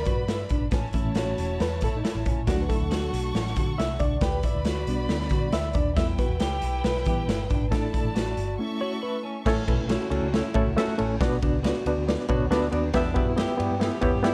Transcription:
Already playing: B4 D5 B5
0.05 G2 F#4 B4, kick, closed hi-hat
0.28 E4, snare, closed hi-hat
0.49 G1 D4, kick, closed hi-hat
0.71 A1 C#4 E4 C#5 A5, kick, snare, closed hi-hat
0.93 E3 A3 C#4 E4, kick, closed hi-hat
1.05 A1
1.15 F#4, snare, closed hi-hat
1.19 C#5
1.38 E1, closed hi-hat
1.60 E2 B4, snare, closed hi-hat
1.81 A2 E4 A4, kick, closed hi-hat
1.97 D#4
2.04 E4, muted picked electric bass stroke, snare, closed hi-hat
2.15 A1
2.25 A2 C#4, kick, closed hi-hat
2.47 D2 F#3 A3 D4 F#4 A4 F#5 C#6, kick, snare, closed hi-hat
2.62 B4
2.69 E4 A4, kick, closed hi-hat
2.81 D2
2.91 F#4, snare, closed hi-hat
3.13 B1, closed hi-hat
3.34 A1, snare, closed hi-hat
3.47 snare
3.56 D3 F#4, kick, closed hi-hat
3.78 C2 E4 E5, snare, closed hi-hat
3.99 C#2 D4 D5, kick, closed hi-hat
4.21 D2 G4 B4 D5 B5, kick, snare, closed hi-hat
4.43 E4 D5, kick, closed hi-hat
4.55 D2
4.65 F#4, snare, closed hi-hat
4.87 B1 G3 B3 D4, closed hi-hat
5.09 D2, snare, closed hi-hat
5.21 snare
5.29 D3 F#4, kick, closed hi-hat
5.52 D2 E4 E5, snare, closed hi-hat
5.73 D#2 D4 D5, kick, closed hi-hat
5.96 E2 G3 B3 E4 B4 E5 G5, kick, snare, closed hi-hat
6.18 F#4 B4, kick, closed hi-hat
6.29 E2
6.40 C#2 G4, snare, closed hi-hat
6.62 B1, closed hi-hat
6.84 B1 B4, snare, closed hi-hat
6.97 snare
7.05 E3 G3 B3 E4 G4, kick, closed hi-hat
7.28 G1 E4, snare, closed hi-hat
7.50 G#1 D4, kick, closed hi-hat
7.71 A1 A3 D4 E4 A4 D5 A5, kick, snare, closed hi-hat
7.93 E4, kick, closed hi-hat
8.05 A1
8.15 F#4, snare, closed hi-hat
8.37 G1, closed hi-hat
8.59 A3 C#4 E4 A4 E5 C#6
8.80 F#4 C#5
9.02 E4 B4
9.23 C#4
9.45 A1 A2 E3 A3 C#4 E4 A4 C#5, kick, snare, crash
9.67 B1 A3 C#4 E4 A4 B4, kick, ride
9.80 C#3 A3 E4
9.89 C#3 A3 C#4 E4 F#4 A4 C#5, snare, ride
10.10 C#2 F#3 A3 C#4 D4 E4 F#4 A4 C#5, ride
10.22 C#2
10.33 C#3 A3 C#4 E4 A4 C#5, snare, ride
10.54 A1 A3 C#4 E4 F#4 A4 C#5, kick, ride
10.66 C#2
10.76 C#3 A3 C#4 E4 F#4 A4 E5, snare, ride
10.88 muted picked electric bass stroke
10.98 A1 A3 C#4 E4 A4 C#5, ride
11.20 B1 B3 D4 F#4 B4 D5, kick, snare, ride
11.42 C#2 B3 D4 F#4 B4 D5, kick, ride
11.63 B3 D4 F#4 B4 D5, snare, ride
11.86 D2 B3 D4 F#4 B4 D5, ride
11.97 D2
12.08 B3 D4 F#4 B4 D5, snare, ride
12.20 snare
12.28 B1 B3 D4 F#4 B4 C#5, kick, ride
12.40 D2
12.50 B3 D4 E4 F#4 B4 D5, snare, ride
12.71 D#2 B3 D4 F#4 B4 D5, ride
12.93 E2 B2 G3 B3 D4 E4 G4 B4 E5, kick, snare, ride
13.14 F#2 B3 E4 F#4 G4 B4 E5, kick, ride
13.28 B2 G3 E4
13.37 B2 G3 B3 E4 G4 B4 E5, snare, ride
13.57 G2 F#3 B3 D4 E4 F#4 G4 B4 D5, ride
13.71 G2
13.80 E3 B3 E4 G4 B4 E5, snare, ride
14.01 E2 B3 E4 G4 B4 C#5, kick, ride
14.15 G2
14.23 B2 G3 B3 E4 G4 B4 D5, snare, ride

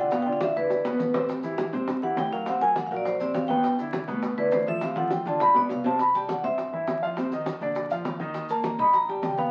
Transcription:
Already playing: B1 F#5
0.11 B2 B3 B4 F5, high bongo, high conga, maracas
0.22 D3 D4 G5, high bongo, high conga
0.27 F4
0.33 F5
0.41 E5, high bongo, high conga, maracas
0.56 E2 D3 D4 E4 B4, maracas
0.70 high bongo, high conga, maracas
0.85 B2 B3 B4, low bongo, high conga, maracas
1.00 A1, low bongo, high conga, maracas
1.14 C3 C4 C5, low bongo, high conga, maracas
1.29 high bongo, high conga, maracas
1.43 E3 E4 G4, high bongo, high conga, maracas
1.58 high bongo, high conga, maracas
1.73 E2 C3 C4 C5, low conga, maracas
1.88 high bongo, high conga, low conga, maracas
2.02 E3 E4 G4 F#5, high bongo, high conga
2.16 D2 G5, high bongo, low bongo, high conga, maracas
2.32 F#3 F#4 A#4 F5, high bongo, maracas
2.46 C3 C4 C5 F#5, high bongo, high conga, maracas
2.61 F#3 F#4 A#4 G#5, high bongo, high conga
2.76 F#5, high bongo, high conga, maracas
2.87 F5
2.91 A#1 F#3 F#4 A#4, maracas
2.96 D5
3.05 C5, high bongo, high conga, maracas
3.20 C3 C4 C5 D5, high bongo, high conga, maracas
3.34 G1 F5, high bongo, low bongo, high conga, maracas
3.48 B2 B3 B4 G5, high bongo, high conga, maracas
3.64 high bongo, high conga, maracas
3.78 D3 D4 E4, high bongo, high conga, maracas
3.93 high bongo, high conga, maracas
4.08 D2 B2 B3 B4, low conga, maracas
4.22 high bongo, high conga, maracas
4.37 D3 D4 E4 B4, high bongo, high conga
4.51 D2 C5, high bongo, low bongo, high conga, maracas
4.66 F3 F4 A4 E5, high bongo, high conga, maracas
4.81 C3 C4 C5 F5, high bongo, high conga, maracas
4.96 F3 F4 A4 F#5, high bongo, high conga
5.11 G5, high bongo, high conga, maracas
5.25 G1 D3 D4 F4 A5, high conga, maracas
5.40 B5, high bongo, low conga, maracas
5.54 B2 B3 B4 D5, high bongo, low conga
5.69 C2 F5, low bongo, low conga, maracas
5.84 C3 C4 C5 A5, low bongo, low conga, maracas
5.99 B5, high bongo, high conga, maracas
6.14 G3 G4 G5 A5, high bongo, high conga, maracas
6.29 F#5, high bongo, high conga, maracas
6.43 G2 C4 C5 E5 C6, low conga, maracas
6.58 high bongo, high conga, maracas
6.72 E3 E4 E5, high bongo, high conga
6.87 F2, high bongo, low bongo, high conga, maracas
7.02 F3 F4 F5, high bongo, maracas
7.17 C3 C4 C5, high bongo, high conga, maracas
7.31 D#3 D#4 D#5, high bongo, high conga, maracas
7.46 high bongo, high conga, maracas
7.61 A#1 D3 D4 D5, maracas
7.75 high bongo, high conga, maracas
7.90 F3 F4 F5, high bongo, high conga, maracas
8.05 D#2, high bongo, low bongo, high conga, maracas
8.20 D#3 D#4 D#5, high bongo, high conga, maracas
8.34 high bongo, high conga, maracas
8.49 A#3 A#4 A5 A#5, high bongo, high conga, maracas
8.64 A#5, high bongo, high conga, maracas
8.79 A#1 D#4 D#5 B5 D#6, low conga, maracas
8.93 A#5, high bongo, high conga, maracas
9.08 G3 G4 G5 A5, high bongo, high conga
9.22 C#2 G5, high bongo, low bongo, high conga, maracas
9.37 B3 B4 F5 B5, high bongo, high conga, maracas

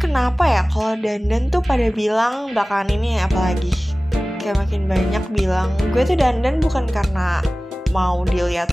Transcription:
Already playing: G3
0.00 C2 C4 E4 G4
0.25 cowbell
0.40 D2
0.80 G3 C4 E4 G4, cowbell
1.23 C2
1.64 A#1 G3 C4 E4 G4, cowbell
2.33 cowbell
2.47 G3 C4 E4 G4
2.74 muted clean electric guitar stroke
2.89 D2, kick, closed hi-hat, cowbell
3.30 C2 F3 A3 D4 F4 A4 D5, kick, closed hi-hat
3.57 closed hi-hat, cowbell
3.72 D2, kick, cross-stick, closed hi-hat
4.12 F3 A3 D4 F4 A4 D5, kick, closed hi-hat, cowbell
4.40 F4 A4 D5, closed hi-hat
4.55 D2, kick, closed hi-hat
4.96 C2 F3 A3 D4 F4 A4 D5, kick, cross-stick, open hi-hat, cowbell
5.23 closed hi-hat
5.38 D2, kick, cross-stick, closed hi-hat
5.64 cowbell
5.79 F3 A3 D4 F4 A4 D5, kick, closed hi-hat
6.05 A4 D5, muted clean electric guitar stroke, closed hi-hat
6.20 C2, kick, closed hi-hat, cowbell
6.62 C2 E4 G4 C5, kick, closed hi-hat
6.88 closed hi-hat, cowbell
7.04 D2, kick, cross-stick, closed hi-hat
7.43 E4 G4 C5, kick, closed hi-hat, cowbell
7.71 E4 G4 C5, closed hi-hat
7.86 C2, kick, closed hi-hat
8.27 A#1 E4 G4 C5, kick, closed hi-hat, cowbell
8.54 closed hi-hat

